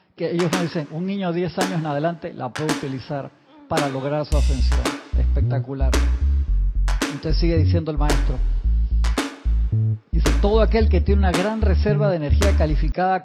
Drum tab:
CC |----------------|----------------|x---------------|----------------|
CP |---xx-------x---|---xx-------x---|---xx-------x---|---xx-------x---|
SD |----o-------o---|----o-------o---|----o-------o---|----o-------o---|

CC |----------------|----------------|
CP |---xx-------x---|----x-------x---|
SD |----o-------o---|----o-------o---|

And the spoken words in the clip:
que ellos nos dicen, un niño de 10 años en adelante la puede utilizar para lograr su ascensión. Espectacular. Entonces sigue diciendo el maestro. Dice, todo aquel que tiene una gran reserva de energía calificada